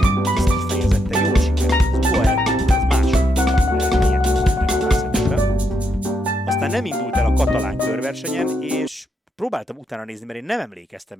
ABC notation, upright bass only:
X:1
M:4/4
L:1/16
Q:"Swing 16ths" 1/4=135
K:Dphr
V:1 name="Upright bass" clef=bass
G,,3 F,,4 G,,2 G,,2 z D,,4 | C,,3 A,,,4 C,,2 C,,2 z C,,4 | D,,3 C,,4 D,,2 D,, D,,2 C,,2 A,,,2 | [K:Gm] G,,,3 G,,,2 G,,8 z3 |
C,,3 C,,2 C,8 z3 |]